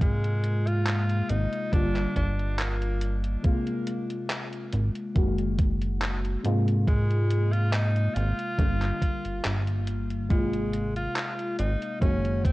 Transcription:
0.00 1.22 G#2 medium
0.00 1.64 C3 medium
0.00 1.65 G#3 medium
0.00 0.69 G#3 loud
0.00 1.65 A#3 medium
0.00 1.66 F4 loud
0.00 kick loud
0.00 closed hi-hat medium
0.24 closed hi-hat soft
0.44 closed hi-hat medium
0.67 1.31 F4 loud
0.67 closed hi-hat soft
0.87 clap loud
0.87 closed hi-hat medium
1.10 closed hi-hat soft
1.29 1.48 G#1 loud
1.29 1.74 D#4 loud
1.29 closed hi-hat medium
1.53 closed hi-hat soft
1.71 2.06 G1 loud
1.71 3.36 D3 medium
1.71 3.36 G3 medium
1.71 3.37 A#3 medium
1.71 2.15 D4 loud
1.71 3.37 F4 medium
1.71 kick loud
1.71 closed hi-hat medium
1.96 clap soft
1.96 closed hi-hat soft
2.16 3.37 G1 medium
2.16 2.56 D4 loud
2.16 kick medium
2.16 closed hi-hat medium
2.39 closed hi-hat soft
2.59 3.21 A#3 medium
2.59 clap loud
2.59 closed hi-hat medium
2.82 closed hi-hat soft
3.01 closed hi-hat loud
3.24 closed hi-hat soft
3.43 5.07 C3 medium
3.43 5.08 G#3 medium
3.43 5.08 A#3 medium
3.43 5.09 F4 medium
3.43 kick loud
3.43 closed hi-hat medium
3.67 closed hi-hat soft
3.87 closed hi-hat medium
4.10 closed hi-hat soft
4.30 clap loud
4.30 closed hi-hat medium
4.53 closed hi-hat soft
4.72 4.90 G#1 loud
4.72 closed hi-hat medium
4.95 closed hi-hat soft
5.15 6.37 F#1 medium
5.15 6.36 D#3 medium
5.15 6.36 G#3 medium
5.15 6.37 A#3 medium
5.15 6.38 F#4 medium
5.15 kick loud
5.15 closed hi-hat medium
5.39 closed hi-hat soft
5.59 kick loud
5.59 closed hi-hat loud
5.82 closed hi-hat soft
6.02 clap loud
6.02 closed hi-hat medium
6.25 closed hi-hat soft
6.43 8.09 G#2 medium
6.43 8.50 C3 medium
6.43 8.51 G#3 medium
6.43 8.51 A#3 medium
6.43 8.52 F4 loud
6.43 closed hi-hat medium
6.68 closed hi-hat soft
6.88 7.54 G#3 loud
6.88 kick loud
6.88 closed hi-hat medium
7.11 closed hi-hat soft
7.31 closed hi-hat medium
7.52 7.74 F4 loud
7.52 closed hi-hat soft
7.72 8.16 D#4 loud
7.72 clap loud
7.72 closed hi-hat medium
7.96 closed hi-hat soft
8.15 8.33 G#1 loud
8.15 9.87 F4 loud
8.15 closed hi-hat medium
8.39 closed hi-hat soft
8.58 8.92 G1 loud
8.58 10.22 D3 medium
8.58 10.22 G3 medium
8.58 10.23 A#3 medium
8.58 10.23 F4 medium
8.58 kick loud
8.58 closed hi-hat medium
8.82 clap soft
8.82 closed hi-hat soft
9.02 kick medium
9.02 closed hi-hat medium
9.25 9.41 G1 soft
9.25 closed hi-hat soft
9.45 10.32 G1 medium
9.45 clap loud
9.45 closed hi-hat medium
9.67 closed hi-hat soft
9.87 closed hi-hat medium
10.10 closed hi-hat soft
10.29 11.08 G#1 medium
10.29 11.93 C3 medium
10.29 11.94 G#3 medium
10.29 10.92 G#3 medium
10.29 11.94 A#3 medium
10.29 11.94 F4 medium
10.29 kick loud
10.29 closed hi-hat medium
10.53 closed hi-hat soft
10.73 closed hi-hat medium
10.96 11.55 F4 loud
10.96 closed hi-hat soft
11.16 clap loud
11.16 closed hi-hat medium
11.39 closed hi-hat soft
11.59 11.77 G#1 loud
11.59 11.99 D#4 loud
11.59 closed hi-hat medium
11.82 closed hi-hat soft
12.00 12.53 F#1 medium
12.00 12.53 D#3 medium
12.00 12.53 G#3 medium
12.00 12.53 A#3 medium
12.00 12.46 C#4 loud
12.00 12.53 F#4 medium
12.00 kick loud
12.00 closed hi-hat medium
12.25 closed hi-hat soft
12.44 12.53 C4 loud
12.44 kick loud
12.44 closed hi-hat medium

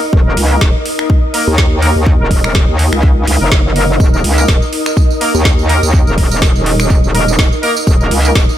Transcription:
0.00 8.58 D#4 medium
0.00 8.58 A#4 medium
0.00 8.58 D#5 medium
0.00 8.58 D#6 medium
0.13 0.35 D#1 loud
0.13 kick loud
0.26 0.35 A#3 medium
0.26 0.35 D#4 medium
0.26 0.35 A#4 medium
0.37 0.60 C#2 loud
0.37 open hi-hat loud
0.51 0.59 A#3 medium
0.51 0.59 D#4 medium
0.51 0.59 A#4 medium
0.61 0.73 D#1 medium
0.61 kick loud
0.61 snare loud
0.86 open hi-hat loud
0.99 finger snap medium
1.10 kick loud
1.34 1.44 A#3 medium
1.34 1.44 D#4 medium
1.34 1.44 A#4 medium
1.34 open hi-hat loud
1.48 1.94 D#2 medium
1.58 kick loud
1.58 snare loud
1.82 1.93 A#3 medium
1.82 1.93 D#4 medium
1.82 1.93 A#4 loud
1.82 open hi-hat medium
1.96 2.18 D#2 medium
2.07 kick loud
2.20 2.66 D#1 loud
2.20 2.28 A#3 medium
2.20 2.28 D#4 medium
2.20 2.28 A#4 medium
2.31 kick medium
2.31 open hi-hat loud
2.44 2.52 A#3 medium
2.44 2.52 D#4 medium
2.44 2.52 A#4 medium
2.44 finger snap medium
2.55 kick loud
2.55 snare loud
2.69 2.90 D#2 loud
2.79 open hi-hat medium
2.93 3.26 C#2 loud
2.93 finger snap medium
3.03 kick loud
3.27 3.39 C#2 medium
3.27 open hi-hat loud
3.41 3.50 F#1 medium
3.41 3.49 A#3 medium
3.41 3.49 D#4 medium
3.41 3.49 A#4 medium
3.52 3.98 F#1 loud
3.52 kick loud
3.52 snare loud
3.76 3.86 A#3 medium
3.76 3.86 D#4 medium
3.76 3.86 A#4 medium
3.76 open hi-hat medium
4.00 4.23 D#1 loud
4.00 kick loud
4.00 tambourine medium
4.14 4.22 A#3 medium
4.14 4.22 D#4 medium
4.14 4.22 A#4 medium
4.14 tambourine soft
4.24 4.47 C#2 loud
4.24 open hi-hat loud
4.38 4.46 A#3 medium
4.38 4.46 D#4 medium
4.38 4.46 A#4 medium
4.38 tambourine medium
4.48 4.60 D#1 medium
4.48 kick loud
4.48 snare loud
4.62 tambourine soft
4.73 open hi-hat medium
4.86 finger snap medium
4.86 tambourine medium
4.97 kick loud
4.97 tambourine medium
5.10 tambourine soft
5.21 5.31 A#3 medium
5.21 5.31 D#4 medium
5.21 5.31 A#4 medium
5.21 open hi-hat loud
5.35 5.81 D#2 medium
5.35 tambourine medium
5.45 kick loud
5.45 snare loud
5.45 tambourine medium
5.59 tambourine soft
5.69 5.80 A#3 loud
5.69 5.80 D#4 medium
5.69 5.80 A#4 loud
5.69 open hi-hat medium
5.83 6.05 D#2 medium
5.83 tambourine medium
5.94 kick loud
5.94 tambourine medium
6.07 6.53 D#1 medium
6.07 6.15 A#3 medium
6.07 6.15 D#4 medium
6.07 6.15 A#4 medium
6.07 tambourine soft
6.18 kick medium
6.18 open hi-hat loud
6.31 6.40 A#3 medium
6.31 6.40 D#4 medium
6.31 6.40 A#4 medium
6.31 tambourine medium
6.42 kick loud
6.42 snare loud
6.42 tambourine medium
6.55 7.02 D#1 loud
6.55 tambourine soft
6.66 open hi-hat medium
6.80 finger snap medium
6.80 tambourine medium
6.90 kick loud
6.90 tambourine medium
7.04 7.37 D#1 loud
7.04 tambourine soft
7.15 7.25 A#3 medium
7.15 7.25 D#4 medium
7.15 7.25 A#4 medium
7.15 open hi-hat loud
7.28 tambourine medium
7.39 7.50 D#1 loud
7.39 kick loud
7.39 snare loud
7.52 tambourine soft
7.63 7.73 A#3 loud
7.63 7.73 D#4 medium
7.63 7.73 A#4 loud
7.63 open hi-hat medium
7.77 tambourine medium
7.87 8.10 D#1 medium
7.87 kick loud
7.87 tambourine medium
8.01 8.09 A#3 medium
8.01 8.09 D#4 medium
8.01 8.09 A#4 medium
8.01 tambourine soft
8.11 8.34 C#2 loud
8.11 open hi-hat loud
8.25 8.33 A#3 medium
8.25 8.33 D#4 medium
8.25 8.33 A#4 medium
8.25 tambourine medium
8.35 8.47 D#1 loud
8.35 kick loud
8.35 snare loud
8.35 tambourine medium
8.49 tambourine soft

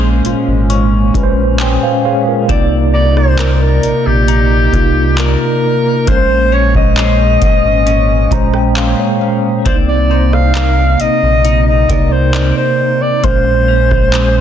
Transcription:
0.00 0.21 A#1 loud
0.00 0.46 A#2 medium
0.00 0.47 G#3 medium
0.00 2.45 G#3 medium
0.00 2.45 A#3 medium
0.00 2.49 A#3 medium
0.00 0.50 C#4 medium
0.00 0.69 C#4 medium
0.00 2.46 C#4 medium
0.00 1.30 G#4 medium
0.00 1.59 G#4 medium
0.00 0.48 C5 medium
0.00 1.60 C5 medium
0.25 0.34 G#1 soft
0.25 2.20 F4 medium
0.25 closed hi-hat medium
0.47 1.11 G#1 medium
0.70 1.58 C#4 medium
0.70 closed hi-hat medium
1.14 1.78 A#1 medium
1.14 2.31 A#2 medium
1.14 2.32 G#3 medium
1.14 2.32 C#4 medium
1.14 1.22 B4 medium
1.14 kick medium
1.14 closed hi-hat medium
1.23 1.64 C5 loud
1.60 2.58 C#4 medium
1.60 2.58 G#4 medium
1.60 2.50 C5 medium
1.60 1.82 C#5 medium
1.60 1.81 G5 medium
1.60 2.02 G#5 medium
1.60 clap loud
1.60 closed hi-hat medium
1.83 2.04 C5 medium
1.83 2.04 F5 medium
2.05 2.26 G#4 medium
2.05 2.26 C#5 medium
2.05 2.46 F5 medium
2.28 2.70 F4 medium
2.28 2.70 A#4 medium
2.48 3.79 C2 loud
2.48 4.04 C3 medium
2.48 6.04 C3 medium
2.48 13.20 A#3 medium
2.48 4.05 A#3 medium
2.48 6.07 C4 medium
2.48 6.04 D#4 medium
2.48 4.05 D#4 medium
2.48 6.04 D5 medium
2.48 3.38 D5 medium
2.48 4.06 D5 loud
2.48 kick loud
2.48 closed hi-hat medium
2.94 3.37 D#4 medium
2.94 3.15 D5 medium
3.17 3.52 C5 medium
3.17 cross-stick medium
3.38 4.27 D#4 medium
3.38 5.18 A#4 medium
3.38 5.33 A#4 medium
3.38 5.18 D5 medium
3.38 clap loud
3.38 closed hi-hat medium
3.55 3.63 C5 medium
3.62 4.08 A#4 medium
3.83 3.93 A#1 soft
3.83 closed hi-hat medium
4.06 4.69 A#1 medium
4.06 5.18 G4 loud
4.28 5.17 D#4 medium
4.28 closed hi-hat medium
4.72 5.36 C2 medium
4.72 5.90 C3 medium
4.72 5.90 A#3 medium
4.72 5.91 D#4 medium
4.72 5.91 F4 medium
4.72 kick medium
4.72 closed hi-hat medium
5.18 6.16 D#4 medium
5.18 6.97 A#4 medium
5.18 6.10 A#4 loud
5.18 6.07 D5 medium
5.18 clap loud
5.18 closed hi-hat medium
6.07 7.38 A#1 loud
6.07 7.63 A#2 medium
6.07 9.62 G#3 medium
6.07 7.63 G#3 medium
6.07 9.65 A#3 loud
6.07 9.62 C#4 medium
6.07 7.64 C#4 medium
6.07 6.15 A#4 medium
6.07 6.98 C5 medium
6.07 6.55 C5 loud
6.07 kick loud
6.07 closed hi-hat medium
6.17 7.68 C5 medium
6.52 6.96 C#4 medium
6.52 8.46 C#5 medium
6.52 6.75 C#5 loud
6.75 9.17 D#5 loud
6.75 kick medium
6.97 7.85 C#4 medium
6.97 8.75 G#4 medium
6.97 8.77 C5 medium
6.97 clap loud
6.97 closed hi-hat medium
7.42 7.51 G#1 soft
7.42 kick medium
7.42 closed hi-hat medium
7.64 8.27 G#1 medium
7.86 8.75 C#4 medium
7.86 closed hi-hat medium
8.31 8.94 A#1 medium
8.31 9.48 A#2 medium
8.31 9.48 G#3 medium
8.31 9.49 C#4 medium
8.31 9.49 C5 loud
8.31 8.53 A#5 medium
8.31 kick medium
8.31 closed hi-hat medium
8.54 8.75 G5 medium
8.54 cross-stick medium
8.76 9.74 C#4 medium
8.76 9.75 G#4 medium
8.76 9.66 C5 medium
8.76 8.97 F5 medium
8.76 clap loud
8.76 closed hi-hat medium
8.99 9.62 C#5 medium
9.21 10.06 F5 medium
9.65 10.96 C2 loud
9.65 11.21 C3 medium
9.65 13.20 C3 medium
9.65 11.22 A#3 medium
9.65 13.23 C4 medium
9.65 11.43 C4 medium
9.65 9.73 D4 medium
9.65 13.20 D#4 medium
9.65 9.76 C5 loud
9.65 10.55 D5 medium
9.65 11.23 D5 medium
9.65 kick loud
9.65 closed hi-hat medium
9.74 11.25 D#4 medium
9.89 10.35 D5 medium
10.10 10.54 D#4 medium
10.10 12.04 C5 medium
10.33 11.02 F5 loud
10.33 cross-stick medium
10.55 11.43 D#4 medium
10.55 12.34 A#4 medium
10.55 clap loud
10.55 closed hi-hat medium
11.00 11.09 A#1 soft
11.00 11.66 D#5 loud
11.00 closed hi-hat medium
11.22 11.85 A#1 medium
11.44 13.22 C4 medium
11.44 12.33 D#4 medium
11.44 closed hi-hat medium
11.67 12.13 D#5 medium
11.89 12.52 C2 medium
11.89 13.06 C3 medium
11.89 13.06 A#3 medium
11.89 13.07 D#4 medium
11.89 13.65 A#4 medium
11.89 13.08 D5 medium
11.89 kick medium
11.89 closed hi-hat medium
12.12 12.56 C5 medium
12.34 13.33 D#4 medium
12.34 14.13 A#4 medium
12.34 13.24 D5 medium
12.34 clap loud
12.34 closed hi-hat medium
12.57 13.03 C5 medium
13.01 13.25 D5 medium
13.23 14.40 A#1 loud
13.23 14.40 A#2 medium
13.23 14.40 G#3 medium
13.23 14.40 A#3 medium
13.23 14.40 C#4 medium
13.23 14.40 C5 loud
13.23 14.14 C5 medium
13.23 14.40 C5 medium
13.23 kick loud
13.23 closed hi-hat medium
13.68 14.11 C#4 medium
13.91 kick medium
13.91 cross-stick medium
14.13 14.40 C#4 medium
14.13 14.40 G#4 medium
14.13 14.40 C5 medium
14.13 clap loud
14.13 closed hi-hat medium

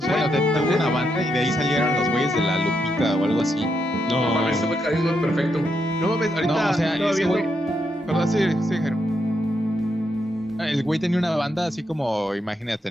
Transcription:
0.04 2.32 D#3 medium
0.04 0.31 F#4 medium
0.32 0.78 A3 soft
0.32 0.60 A4 medium
0.58 0.88 G#4 medium
0.62 1.06 B3 soft
0.87 1.17 E4 medium
0.91 1.35 A3 soft
1.16 1.64 B3 soft
1.16 2.36 F#4 medium
1.48 1.94 A3 soft
1.76 2.24 B3 soft
2.07 2.36 A3 soft
2.35 4.90 E3 medium
2.35 2.98 E4 medium
2.66 3.16 A3 soft
2.97 3.49 C4 medium
2.97 3.62 D4 medium
3.30 3.81 A3 soft
3.61 4.13 C4 soft
3.61 4.93 E4 medium
3.94 4.46 A3 soft
4.26 4.80 C4 soft
4.59 4.93 A3 soft
4.93 8.05 E3 medium
4.93 5.30 F4 medium
5.28 5.87 G#3 soft
5.28 5.67 D4 medium
5.65 6.25 E4 soft
5.65 6.42 E4 medium
6.03 6.65 G#3 soft
6.41 8.08 D4 medium
6.41 7.07 F4 soft
6.83 7.51 G#3 soft
7.26 7.93 E4 soft
7.68 8.10 F4 soft
8.08 11.74 A2 soft
8.08 11.74 E3 soft
8.08 11.72 A3 medium
8.08 11.74 C4 soft
8.08 11.74 E4 soft
8.08 11.75 A4 soft
8.08 11.75 C5 soft

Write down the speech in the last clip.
sé. bueno, te- tuvo una banda y de ahí salieron los güeyes de la Lupita o algo así. No, No mames, este güey carisma perfecto. No mames, ahorita No, o sea, estaba ese viendo. güey- Perdón, sí, sí, Jairo. El güey tenía una banda así como, imagínate,